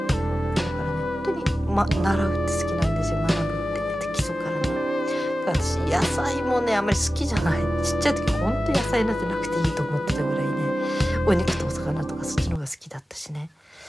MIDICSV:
0, 0, Header, 1, 6, 480
1, 0, Start_track
1, 0, Key_signature, 0, "major"
1, 0, Tempo, 909091
1, 1010, Time_signature, 6, 3, 24, 8
1, 6630, End_track
2, 0, Start_track
2, 0, Title_t, "Flugelhorn"
2, 0, Program_c, 0, 56
2, 0, Note_on_c, 0, 72, 107
2, 68, Note_on_c, 0, 69, 87
2, 76, Note_off_c, 0, 72, 0
2, 311, Note_on_c, 0, 71, 98
2, 319, Note_off_c, 0, 69, 0
2, 840, Note_off_c, 0, 71, 0
2, 1030, Note_on_c, 0, 74, 101
2, 1503, Note_on_c, 0, 76, 99
2, 1511, Note_off_c, 0, 74, 0
2, 1746, Note_on_c, 0, 74, 107
2, 1754, Note_off_c, 0, 76, 0
2, 2218, Note_off_c, 0, 74, 0
2, 2224, Note_on_c, 0, 72, 105
2, 2949, Note_on_c, 0, 69, 88
2, 2957, Note_off_c, 0, 72, 0
2, 3189, Note_on_c, 0, 71, 98
2, 3197, Note_off_c, 0, 69, 0
2, 3719, Note_off_c, 0, 71, 0
2, 3905, Note_on_c, 0, 74, 106
2, 4388, Note_on_c, 0, 76, 99
2, 4396, Note_off_c, 0, 74, 0
2, 4626, Note_on_c, 0, 71, 107
2, 4634, Note_off_c, 0, 76, 0
2, 5345, Note_on_c, 0, 72, 92
2, 5353, Note_off_c, 0, 71, 0
2, 6537, Note_off_c, 0, 72, 0
2, 6630, End_track
3, 0, Start_track
3, 0, Title_t, "Tine electric piano"
3, 0, Program_c, 1, 4
3, 0, Control_c, 1, 64, 127
3, 0, Note_on_c, 1, 55, 68
3, 0, Note_on_c, 1, 60, 66
3, 0, Note_on_c, 1, 62, 62
3, 0, Note_on_c, 1, 64, 63
3, 0, Note_on_c, 1, 74, 79
3, 981, Note_off_c, 1, 55, 0
3, 987, Note_off_c, 1, 60, 0
3, 992, Note_off_c, 1, 62, 0
3, 997, Note_off_c, 1, 64, 0
3, 997, Note_on_c, 1, 56, 62
3, 1003, Note_off_c, 1, 74, 0
3, 1007, Note_on_c, 1, 62, 62
3, 1016, Note_on_c, 1, 64, 60
3, 1017, Control_c, 1, 64, 0
3, 1028, Note_on_c, 1, 65, 61
3, 1040, Note_on_c, 1, 68, 73
3, 1102, Control_c, 1, 64, 127
3, 2422, Note_off_c, 1, 56, 0
3, 2427, Note_off_c, 1, 62, 0
3, 2431, Note_off_c, 1, 64, 0
3, 2436, Note_on_c, 1, 60, 68
3, 2438, Note_off_c, 1, 65, 0
3, 2443, Note_off_c, 1, 68, 0
3, 2446, Note_on_c, 1, 62, 62
3, 2457, Control_c, 1, 64, 0
3, 2458, Note_on_c, 1, 64, 59
3, 2469, Note_on_c, 1, 67, 66
3, 2479, Note_on_c, 1, 70, 58
3, 2499, Note_off_c, 1, 70, 0
3, 2514, Note_on_c, 1, 74, 77
3, 2563, Control_c, 1, 64, 127
3, 3862, Note_off_c, 1, 60, 0
3, 3866, Note_off_c, 1, 62, 0
3, 3872, Note_off_c, 1, 64, 0
3, 3873, Note_on_c, 1, 56, 68
3, 3878, Note_off_c, 1, 67, 0
3, 3883, Note_on_c, 1, 62, 67
3, 3892, Note_on_c, 1, 64, 63
3, 3896, Control_c, 1, 64, 0
3, 3901, Note_off_c, 1, 74, 0
3, 3903, Note_on_c, 1, 65, 65
3, 3914, Note_on_c, 1, 71, 78
3, 3978, Control_c, 1, 64, 127
3, 5300, Note_off_c, 1, 56, 0
3, 5305, Note_off_c, 1, 62, 0
3, 5310, Note_off_c, 1, 64, 0
3, 5315, Note_off_c, 1, 65, 0
3, 5317, Note_on_c, 1, 55, 70
3, 5320, Note_off_c, 1, 71, 0
3, 5330, Note_on_c, 1, 60, 61
3, 5336, Control_c, 1, 64, 0
3, 5340, Note_on_c, 1, 62, 61
3, 5350, Note_on_c, 1, 63, 48
3, 5362, Note_on_c, 1, 72, 72
3, 5374, Note_off_c, 1, 63, 0
3, 5384, Note_on_c, 1, 64, 64
3, 5434, Control_c, 1, 64, 127
3, 6630, Note_off_c, 1, 55, 0
3, 6630, Note_off_c, 1, 60, 0
3, 6630, Note_off_c, 1, 62, 0
3, 6630, Note_off_c, 1, 64, 0
3, 6630, Note_off_c, 1, 72, 0
3, 6630, End_track
4, 0, Start_track
4, 0, Title_t, "Tonewheel organ"
4, 0, Program_c, 2, 16
4, 0, Note_on_c, 2, 52, 70
4, 0, Note_on_c, 2, 60, 69
4, 0, Note_on_c, 2, 62, 67
4, 0, Note_on_c, 2, 67, 78
4, 997, Note_off_c, 2, 60, 0
4, 998, Note_off_c, 2, 67, 0
4, 1012, Note_on_c, 2, 53, 66
4, 1014, Note_on_c, 2, 68, 78
4, 2436, Note_off_c, 2, 53, 0
4, 2437, Note_off_c, 2, 68, 0
4, 2446, Note_on_c, 2, 60, 70
4, 2446, Note_on_c, 2, 67, 76
4, 3868, Note_off_c, 2, 52, 0
4, 3868, Note_off_c, 2, 62, 0
4, 3873, Note_off_c, 2, 60, 0
4, 3873, Note_off_c, 2, 67, 0
4, 3883, Note_on_c, 2, 62, 66
4, 3884, Note_on_c, 2, 53, 67
4, 3885, Note_on_c, 2, 68, 85
4, 3887, Note_on_c, 2, 52, 79
4, 5312, Note_off_c, 2, 53, 0
4, 5313, Note_off_c, 2, 68, 0
4, 5332, Note_on_c, 2, 67, 82
4, 5334, Note_on_c, 2, 60, 65
4, 6630, Note_off_c, 2, 52, 0
4, 6630, Note_off_c, 2, 60, 0
4, 6630, Note_off_c, 2, 62, 0
4, 6630, Note_off_c, 2, 67, 0
4, 6630, End_track
5, 0, Start_track
5, 0, Title_t, "Fingered electric bass"
5, 0, Program_c, 3, 33
5, 56, Note_on_c, 3, 28, 91
5, 752, Note_off_c, 3, 28, 0
5, 779, Note_on_c, 3, 27, 89
5, 993, Note_off_c, 3, 27, 0
5, 1016, Note_on_c, 3, 28, 107
5, 1472, Note_off_c, 3, 28, 0
5, 1496, Note_on_c, 3, 32, 85
5, 2457, Note_off_c, 3, 32, 0
5, 2457, Note_on_c, 3, 28, 110
5, 2912, Note_off_c, 3, 28, 0
5, 2937, Note_on_c, 3, 28, 78
5, 3632, Note_off_c, 3, 28, 0
5, 3657, Note_on_c, 3, 27, 87
5, 3872, Note_off_c, 3, 27, 0
5, 3895, Note_on_c, 3, 28, 104
5, 4351, Note_off_c, 3, 28, 0
5, 4377, Note_on_c, 3, 32, 92
5, 5337, Note_off_c, 3, 32, 0
5, 5337, Note_on_c, 3, 28, 107
5, 5792, Note_off_c, 3, 28, 0
5, 5817, Note_on_c, 3, 28, 87
5, 6512, Note_off_c, 3, 28, 0
5, 6541, Note_on_c, 3, 27, 96
5, 6630, Note_off_c, 3, 27, 0
5, 6630, End_track
6, 0, Start_track
6, 0, Title_t, "Drums"
6, 47, Note_on_c, 9, 42, 72
6, 50, Note_on_c, 9, 36, 80
6, 99, Note_off_c, 9, 42, 0
6, 102, Note_off_c, 9, 36, 0
6, 296, Note_on_c, 9, 42, 72
6, 300, Note_on_c, 9, 38, 116
6, 349, Note_off_c, 9, 42, 0
6, 353, Note_off_c, 9, 38, 0
6, 773, Note_on_c, 9, 36, 92
6, 773, Note_on_c, 9, 42, 71
6, 826, Note_off_c, 9, 36, 0
6, 826, Note_off_c, 9, 42, 0
6, 1011, Note_on_c, 9, 36, 112
6, 1011, Note_on_c, 9, 42, 73
6, 1063, Note_off_c, 9, 36, 0
6, 1064, Note_off_c, 9, 42, 0
6, 1489, Note_on_c, 9, 42, 72
6, 1490, Note_on_c, 9, 36, 82
6, 1541, Note_off_c, 9, 42, 0
6, 1543, Note_off_c, 9, 36, 0
6, 1734, Note_on_c, 9, 42, 78
6, 1738, Note_on_c, 9, 38, 118
6, 1787, Note_off_c, 9, 42, 0
6, 1791, Note_off_c, 9, 38, 0
6, 2211, Note_on_c, 9, 42, 69
6, 2212, Note_on_c, 9, 36, 90
6, 2264, Note_off_c, 9, 42, 0
6, 2265, Note_off_c, 9, 36, 0
6, 2450, Note_on_c, 9, 36, 112
6, 2450, Note_on_c, 9, 42, 68
6, 2503, Note_off_c, 9, 36, 0
6, 2503, Note_off_c, 9, 42, 0
6, 2926, Note_on_c, 9, 42, 72
6, 2930, Note_on_c, 9, 36, 79
6, 2979, Note_off_c, 9, 42, 0
6, 2983, Note_off_c, 9, 36, 0
6, 3176, Note_on_c, 9, 42, 73
6, 3180, Note_on_c, 9, 38, 115
6, 3228, Note_off_c, 9, 42, 0
6, 3233, Note_off_c, 9, 38, 0
6, 3652, Note_on_c, 9, 36, 91
6, 3652, Note_on_c, 9, 42, 73
6, 3705, Note_off_c, 9, 36, 0
6, 3705, Note_off_c, 9, 42, 0
6, 3890, Note_on_c, 9, 36, 113
6, 3890, Note_on_c, 9, 42, 76
6, 3943, Note_off_c, 9, 36, 0
6, 3943, Note_off_c, 9, 42, 0
6, 4369, Note_on_c, 9, 42, 68
6, 4370, Note_on_c, 9, 36, 81
6, 4421, Note_off_c, 9, 42, 0
6, 4423, Note_off_c, 9, 36, 0
6, 4616, Note_on_c, 9, 42, 80
6, 4620, Note_on_c, 9, 38, 106
6, 4669, Note_off_c, 9, 42, 0
6, 4673, Note_off_c, 9, 38, 0
6, 5093, Note_on_c, 9, 36, 89
6, 5093, Note_on_c, 9, 42, 73
6, 5145, Note_off_c, 9, 36, 0
6, 5145, Note_off_c, 9, 42, 0
6, 5329, Note_on_c, 9, 42, 75
6, 5330, Note_on_c, 9, 36, 106
6, 5382, Note_off_c, 9, 42, 0
6, 5383, Note_off_c, 9, 36, 0
6, 5808, Note_on_c, 9, 42, 69
6, 5811, Note_on_c, 9, 36, 85
6, 5861, Note_off_c, 9, 42, 0
6, 5863, Note_off_c, 9, 36, 0
6, 6058, Note_on_c, 9, 42, 79
6, 6062, Note_on_c, 9, 38, 108
6, 6111, Note_off_c, 9, 42, 0
6, 6115, Note_off_c, 9, 38, 0
6, 6535, Note_on_c, 9, 36, 92
6, 6536, Note_on_c, 9, 42, 70
6, 6588, Note_off_c, 9, 36, 0
6, 6589, Note_off_c, 9, 42, 0
6, 6630, End_track
0, 0, End_of_file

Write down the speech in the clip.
だからね本当に、ま、習うって好きなんですよ学ぶって基礎からね。私野菜もねあんまり好きじゃない。ちっちゃい時ほんと野菜なんてなくていいと思ってたぐらいね。お肉とお魚とかそっちの方が好きだったしね、